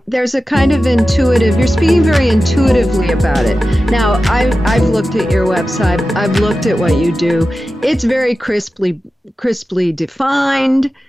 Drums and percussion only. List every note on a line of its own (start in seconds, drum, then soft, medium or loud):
0.57 kick loud
0.57 low conga medium
0.57 shaker medium
0.72 shaker medium
0.83 high conga medium
0.83 shaker medium
0.98 cross-stick medium
0.98 shaker soft
1.09 kick loud
1.09 shaker medium
1.25 shaker medium
1.36 cross-stick medium
1.36 high conga medium
1.36 shaker medium
1.51 shaker medium
1.62 kick loud
1.62 shaker medium
1.78 cross-stick medium
1.78 shaker soft
1.88 cross-stick medium
1.88 high conga medium
1.88 shaker medium
2.04 shaker soft
2.15 kick medium
2.15 clap medium
2.15 shaker medium
2.30 cross-stick medium
2.30 high conga medium
2.30 shaker soft
2.41 low conga medium
2.41 shaker medium
2.56 high conga medium
2.56 shaker medium
2.67 kick loud
2.67 low conga medium
2.67 shaker medium
2.83 shaker medium
2.94 high conga medium
2.94 shaker medium
3.09 cross-stick medium
3.09 shaker soft
3.20 kick loud
3.20 shaker medium
3.35 snare medium
3.35 shaker medium
3.46 high conga medium
3.46 shaker medium
3.61 cross-stick medium
3.61 shaker medium
3.73 kick loud
3.73 shaker medium
3.88 cross-stick medium
3.88 shaker soft
3.99 high conga medium
3.99 shaker loud
4.14 shaker medium
4.25 kick medium
4.25 clap medium
4.25 shaker medium
4.41 cross-stick medium
4.41 high conga medium
4.41 shaker soft
4.52 cross-stick medium
4.52 low conga medium
4.52 shaker medium
4.67 snare medium
4.67 high conga medium
4.67 shaker medium
4.78 kick loud
4.78 low conga medium
4.78 shaker medium
4.93 shaker medium
5.04 high conga medium
5.04 shaker medium
5.19 cross-stick medium
5.19 shaker soft
5.30 kick loud
5.30 shaker medium
5.46 shaker medium
5.57 cross-stick medium
5.57 high conga medium
5.57 shaker medium
5.72 shaker medium
5.83 kick loud
5.83 shaker medium
5.99 cross-stick medium
5.99 shaker soft
6.09 cross-stick medium
6.09 high conga medium
6.09 shaker loud
6.25 shaker medium
6.36 kick medium
6.36 clap medium
6.36 shaker medium
6.51 cross-stick medium
6.51 high conga medium
6.51 shaker soft
6.62 low conga medium
6.62 shaker medium
6.77 high conga medium
6.77 shaker medium
6.88 kick loud
6.88 low conga medium
6.88 shaker medium
7.04 shaker medium
7.15 high conga medium
7.15 shaker medium
7.30 cross-stick medium
7.30 shaker soft
7.41 kick loud
7.41 shaker medium
7.56 shaker medium
7.67 high conga medium
7.67 shaker medium
7.83 cross-stick loud
7.83 shaker medium
7.94 kick loud
7.94 shaker medium
8.09 cross-stick medium
8.09 high conga soft
8.09 shaker soft
8.20 high conga medium
8.20 shaker loud
8.35 shaker soft
8.46 kick medium
8.46 clap medium
8.46 shaker medium
8.62 cross-stick medium
8.62 high conga medium
8.62 shaker soft
8.73 cross-stick medium
8.73 low conga medium
8.73 shaker medium
8.88 snare medium
8.88 high conga medium
8.88 shaker medium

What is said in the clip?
there's a kind of intuitive. You're speaking very intuitively about it. Now, I I've looked at your website. I've looked at what you do. It's very crisply crisply defined.